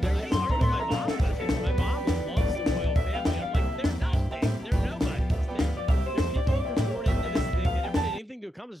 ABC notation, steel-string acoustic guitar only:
X:1
M:4/4
L:1/8
Q:"Swing" 1/4=205
K:Gmix
V:1 name="Steel-string acoustic guitar"
[D,^F,CDA] [CDA] [D,F,CDA] [CDA] [F,CDA] [CDA] [D,F,CDA] [CDA] | [G,,D,F,B,DG] [F,B,DG] [G,,D,F,B,DG] [F,B,DG] [F,B,DG] [F,B,DG] [G,,D,F,B,DG] [F,B,DG] | [G,,D,F,B,DG] [F,B,DG] [G,,D,F,B,DG] [F,B,DG] [F,B,DG] [F,B,DG] [G,,D,F,B,DG] [F,B,DG] | [C,G,_B,EG] [B,EG] [C,G,B,EG] [B,EG] [G,B,EG] [B,EG] [C,G,B,EG] [B,EG] |
[G,,D,F,B,FG] [F,B,FG] [G,,D,F,B,FG] [F,B,FG] [F,B,FG] [F,B,FG] [G,,D,F,B,FG] [F,B,FG] | [C,G,_B,EG] [B,EG] [C,G,B,EG] [B,EG] [G,B,EG] [B,EG] [C,G,B,EG] [B,EG] | [G,,D,F,B,FG] [F,B,FG] [G,,D,F,B,FG] [F,B,FG] [F,B,FG] [F,B,FG] [G,,D,F,B,FG] [F,B,FG] |]